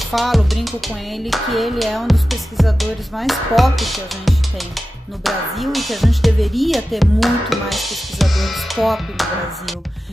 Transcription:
0.01 closed hi-hat medium
0.18 closed hi-hat medium
0.34 kick loud
0.34 closed hi-hat medium
0.51 closed hi-hat medium
0.67 closed hi-hat medium
0.84 closed hi-hat medium
1.33 clap loud
1.33 closed hi-hat medium
1.82 closed hi-hat medium
2.10 kick medium
2.31 closed hi-hat medium
2.59 kick loud
2.80 closed hi-hat medium
3.29 clap loud
3.29 closed hi-hat medium
3.58 kick medium
3.58 cross-stick medium
3.78 closed hi-hat medium
3.78 open hi-hat medium
3.95 closed hi-hat medium
4.11 closed hi-hat medium
4.28 kick loud
4.28 closed hi-hat medium
4.44 closed hi-hat medium
4.60 closed hi-hat medium
4.77 closed hi-hat medium
5.26 clap loud
5.26 closed hi-hat medium
5.75 open hi-hat soft
6.03 kick medium
6.24 kick loud
6.24 closed hi-hat medium
6.74 closed hi-hat medium
7.02 kick medium
7.23 clap loud
7.23 closed hi-hat medium
7.52 cross-stick medium
7.72 open hi-hat medium
8.21 kick loud
8.21 closed hi-hat medium
8.21 crash loud
8.70 closed hi-hat medium
9.19 clap loud
9.19 closed hi-hat medium
9.68 closed hi-hat medium

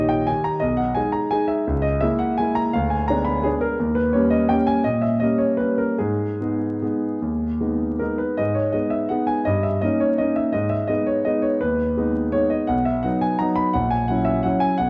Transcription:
0.00 0.31 A#1 soft
0.00 0.25 D#3 soft
0.00 0.26 D#4 soft
0.00 0.26 G4 soft
0.00 0.31 C#5 medium
0.00 0.31 D#5 medium
0.09 0.28 G5 medium
0.27 0.59 D#3 soft
0.27 0.59 D#4 soft
0.27 0.60 G4 soft
0.27 0.45 G#5 medium
0.44 0.62 A#5 medium
0.60 0.95 B1 soft
0.60 0.78 D#5 medium
0.77 0.95 F#5 medium
0.95 1.29 G#3 soft
0.95 1.29 D#4 soft
0.95 1.29 G#4 soft
0.95 1.13 G#5 medium
1.12 1.31 A#5 medium
1.31 1.64 G#3 soft
1.31 1.64 D#4 soft
1.31 1.64 G#4 soft
1.31 1.49 G#5 medium
1.48 1.66 E5 medium
1.67 2.01 C#2 soft
1.82 2.01 D#5 medium
2.01 2.35 G#3 soft
2.01 2.36 A#3 soft
2.01 2.36 E4 soft
2.01 2.20 E5 medium
2.19 2.38 F#5 medium
2.38 2.72 G#3 soft
2.38 2.72 A#3 soft
2.38 2.72 E4 soft
2.38 2.57 G#5 medium
2.55 2.74 A#5 medium
2.73 3.09 D2 medium
2.73 2.91 F5 medium
2.90 3.09 G#5 medium
3.08 3.42 G#3 soft
3.08 3.42 B3 soft
3.08 3.42 D4 soft
3.08 3.27 A#5 medium
3.25 3.44 B5 medium
3.43 3.77 G#3 soft
3.43 3.77 B3 soft
3.43 3.77 D4 soft
3.43 3.62 G#4 medium
3.61 3.96 A#4 medium
3.80 4.13 D#2 soft
3.95 4.14 B4 medium
4.13 4.47 G3 soft
4.13 4.47 A#3 soft
4.13 4.47 C#4 soft
4.13 4.31 C#5 medium
4.30 4.49 D#5 medium
4.49 4.82 G3 soft
4.49 4.82 A#3 soft
4.49 4.83 C#4 soft
4.49 4.68 G5 medium
4.67 4.85 G#5 medium
4.84 5.21 A#2 soft
4.84 5.03 D#5 medium
5.02 5.21 E5 medium
5.20 5.56 G3 soft
5.20 5.57 A#3 soft
5.20 5.57 C#4 soft
5.20 5.40 D#5 medium
5.38 5.59 C#5 medium
5.57 5.96 G3 soft
5.57 5.96 A#3 soft
5.57 5.97 C#4 soft
5.57 5.79 B4 medium
5.78 5.99 A#4 medium
5.98 6.39 G#2 soft
5.98 7.99 G#4 medium
6.41 6.78 G#3 soft
6.41 6.78 B3 soft
6.41 6.78 D#4 soft
6.82 7.18 G#3 soft
6.82 7.18 B3 soft
6.82 7.18 D#4 soft
7.22 7.60 D#2 soft
7.60 7.96 G#3 soft
7.60 7.97 B3 soft
7.60 7.97 D#4 soft
7.99 8.35 G#3 soft
7.99 8.35 B3 soft
7.99 8.35 D#4 soft
7.99 8.20 A#4 medium
8.18 8.38 B4 medium
8.37 8.73 G#2 soft
8.37 8.56 D#5 medium
8.55 8.74 C#5 medium
8.72 9.07 G#3 soft
8.72 9.07 B3 soft
8.72 9.08 D#4 soft
8.72 8.92 D#5 medium
8.90 9.10 E5 medium
9.09 9.43 G#3 soft
9.09 9.43 B3 soft
9.09 9.43 D#4 soft
9.09 9.28 F#5 medium
9.27 9.46 G#5 medium
9.45 9.81 G2 soft
9.45 9.63 D#5 medium
9.63 9.82 E5 medium
9.81 10.16 A#3 soft
9.81 10.16 C#4 soft
9.81 10.16 D#4 soft
9.81 10.00 D#5 medium
10.00 10.19 C#5 medium
10.18 10.51 A#3 soft
10.18 10.51 C#4 soft
10.18 10.51 D#4 soft
10.18 10.36 D#5 medium
10.36 10.54 E5 medium
10.53 10.89 G#2 soft
10.53 10.71 D#5 medium
10.70 10.89 E5 medium
10.87 11.22 G#3 soft
10.87 11.22 B3 soft
10.87 11.22 D#4 soft
10.87 11.06 D#5 medium
11.07 11.25 C#5 medium
11.25 11.58 G#3 soft
11.25 11.58 B3 soft
11.25 11.59 D#4 soft
11.25 11.43 D#5 medium
11.42 11.60 C#5 medium
11.61 11.97 D#2 soft
11.61 12.33 B4 medium
11.97 12.30 G#3 soft
11.97 12.30 B3 soft
11.97 12.30 D#4 soft
12.32 12.65 G#3 soft
12.32 12.66 B3 soft
12.32 12.66 D#4 soft
12.32 12.51 C#5 medium
12.50 12.68 D#5 medium
12.67 13.03 B1 medium
12.67 12.85 F#5 medium
12.85 13.03 E5 medium
13.03 13.36 F#3 soft
13.03 13.37 B3 soft
13.03 13.37 D#4 soft
13.03 13.21 F#5 medium
13.21 13.40 G#5 medium
13.39 13.72 F#3 soft
13.39 13.72 B3 soft
13.39 13.72 D#4 soft
13.39 13.57 A#5 medium
13.56 13.74 B5 medium
13.73 14.08 A#1 soft
13.73 13.91 F#5 medium
13.90 14.09 G#5 medium
14.08 14.41 F#3 soft
14.08 14.42 C#4 soft
14.08 14.42 E4 soft
14.08 14.26 F#5 medium
14.25 14.44 E5 medium
14.43 14.76 F#3 soft
14.43 14.76 C#4 soft
14.43 14.76 E4 soft
14.43 14.61 F#5 medium
14.60 14.78 G#5 medium
14.78 14.89 B1 soft
14.78 14.89 F#5 medium

